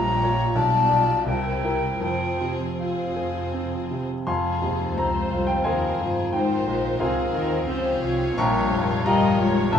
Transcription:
Already playing: A#1 A#2 G3 F4 G4 C#5 A#5
0.23 F4 C#5
0.55 B1 B2 G3 F4 G4 D5 A5
0.89 F4 D5
1.26 C2 C3 C4 E4 G4 A#4 G5
1.64 E4 A#4
2.01 F1 F2 C4 F4 G#4 C5 G5
2.41 C3
2.78 C4 F4 G#4 C5 F5
3.16 G#4
3.54 C4
3.91 C3
4.27 F1 F2 G#3 F4 G#4 C5 F5 G#5 C6
4.62 D#2 C3
4.97 C#2 C4 F4 C5 A#5
5.31 C2 F4
5.47 G5
5.64 D#2 G#4 A#4 C5 F5 G#5
5.98 G1 G2 F4 G#4
6.32 G#1 G#2 F3 F4 A#4 C5 G5
6.65 A#1 A#2 G#3
6.98 C2 C3 C4 G#4 C5 F5
7.33 D#2 D#3 F4 A#4
7.67 C#2 C#3 C4 G4 G#4 C5 F5
8.01 C2 C3 F4 C#5
8.36 A#1 A#2 G3 F4 A#4 G5 A#5 C#6
8.71 G#1 F2 G#2
9.03 G1 G2 G3 F4 A#4 C#5 F5 G5 A#5
9.08 D#5
9.37 G#1 G#2 F4 C#5
9.71 B1 B2 G3 F4 G4 E5 A5

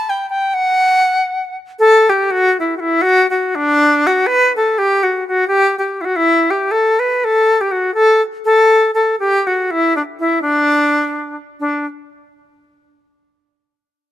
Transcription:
Already playing: A5
0.10 G5
0.30 G5
0.54 F#5
1.79 A4
2.10 G4
2.31 F#4
2.60 E4
2.77 E4 F#4
3.02 F#4
3.30 F#4
3.55 D4
4.07 F#4
4.27 B4
4.56 A4
4.78 G4
5.03 F#4
5.28 F#4
5.48 G4
5.79 G4
6.01 E4 F#4
6.16 E4
6.51 G4
6.71 A4
6.99 B4
7.24 A4
7.61 G4
7.71 F#4
7.94 A4
8.45 A4
8.95 A4
9.20 G4
9.47 F#4
9.71 E4
9.96 D4
10.20 E4
10.42 D4
11.60 D4

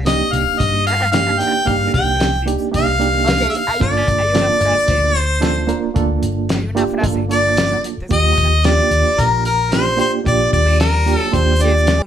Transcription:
Already playing: C2
0.05 A#3 D4 D#4 G4 D#5, snare, closed hi-hat
0.33 C2 F5, closed hi-hat
0.59 G2 D#5, kick, closed hi-hat
0.86 F5, closed hi-hat
1.12 A#3 D4 D#4 G4 F5, snare, closed hi-hat
1.39 A#3 D4 D#4 G4 G5, closed hi-hat
1.65 G2 A#3 D4 D#4 G4 F5, kick, closed hi-hat
1.94 C2 G5, kick, closed hi-hat
2.20 snare, closed hi-hat
2.46 A#3 D4 D#4 G4, closed hi-hat
2.71 C2 A#3 D4 D#4 G4, kick, closed hi-hat
2.76 F5
2.99 A#3 D4 D#4 G4, closed hi-hat
3.28 snare, closed hi-hat
3.50 E5
3.55 F5, closed hi-hat
3.68 muted fingered electric bass stroke
3.80 G1 A#3 D4 F4 A4 D5, kick, closed hi-hat
4.08 G1, kick, closed hi-hat
4.34 A#3 D4 F4 A4, snare, closed hi-hat
4.61 G1, closed hi-hat
4.88 D2, kick, closed hi-hat
5.15 C5, closed hi-hat
5.40 A#3 D4 F4 A4, snare, closed hi-hat
5.67 A#3 D4 F4 A#4, closed hi-hat
5.94 D2 A#3 D4 F4 A4, kick, closed hi-hat
6.22 G1, closed hi-hat
6.49 snare, closed hi-hat
6.75 A#3 D4 F4 G4, closed hi-hat
7.01 G1 A#3 D4 F4 A4, kick, closed hi-hat
7.28 A#3 D4 F4 A4 D5, closed hi-hat
7.57 snare, closed hi-hat
7.84 closed hi-hat
7.97 muted fingered electric bass stroke
8.09 D#2 D3 A#3 F4 G4 D#5, kick, closed hi-hat
8.38 D#2, kick, closed hi-hat
8.64 A#3 D4 F4 G4 D5, snare, closed hi-hat
8.91 D#2, closed hi-hat
9.18 A#1 A#4, kick, closed hi-hat
9.45 A#4, closed hi-hat
9.71 A#3 D4 F4 G4 C5, snare, closed hi-hat
9.97 A#3 D4 F4 G4 C5, closed hi-hat
10.24 A#1 A#3 D4 F4 G4 D5, kick, closed hi-hat
10.53 D#2 D5, kick, closed hi-hat
10.80 A#4, snare, closed hi-hat
11.05 A#3 D4 F4 G4, closed hi-hat
11.17 A4
11.32 D#2 A#3 D4 F4 G4 C5, kick, closed hi-hat
11.59 A#3 D4 F4 G4 D5, closed hi-hat
11.87 snare, closed hi-hat

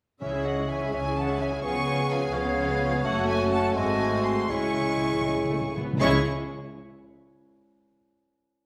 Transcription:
0.21 C#2 C#3 E3 C#4 E4 G#4 C#5 E5
0.32 G#3 E4 G#4 E5
0.45 E3 C#4 E4 C#5 D#5 F#5
0.57 G#3 E4 G#4 E5
0.69 E3 C#4 E4 C#5 E5 G#5
0.81 G#3 E4 G#4 E5
0.93 C#2 C#3 E3 C#4 E4 G#4 C#5 E5 G#5
1.05 G#3 E4 G#4 E5
1.17 E3 C#4 E4 C#5 F#5 A5
1.28 G#3 E4 G#4 E5
1.40 E3 C#4 E4 C#5 E5 G#5
1.51 G#3 E4 G#4 E5
1.63 C#2 C#3 F3 B3 C#4 F4 G#4 B4 C#5 G#5 C#6
1.75 G#3 B3 G#4 C#5
1.85 F3 C#4 F4 B4
1.98 G#3 B3 G#4 C#5
2.09 F3 C#4 F4 B4 F5 G#5
2.21 G#3 B3 G#4 C#5
2.33 C#2 C#3 F3 B3 C#4 F4 G#4 B4 C#5 F5
2.45 G#3 B3 G#4 C#5
2.57 F3 C#4 F4 B4
2.69 G#3 B3 G#4 C#5
2.80 F3 C#4 F4 B4
2.92 G#3 B3 G#4 C#5
3.03 F#1 F#2 A3 C#4 F#4 A4 C#5 F#5
3.28 E5 G#5
3.52 F#5 A5
3.75 G#1 G#2 G#3 A3 C4 F#4 A4 C5 D#5 G#5
4.24 G#5 C6
4.49 C#2 C#3 G#3 C#4 E4 G#4 C#5 G#5 C#6
4.57 C#3
4.66 C#3
4.73 C#3
4.81 C#3
4.89 C#3
4.97 C#3
5.13 C#3
5.21 C#3
5.26 C#3 G#3
5.37 C#3
5.45 C#3
5.51 C#3 A3
5.61 C#3
5.70 C#3
5.77 C#3 B3
5.85 C#3
5.93 C#3
6.00 C#2 C#3 G#3 C#4 E4 G#4 C#5 C#6

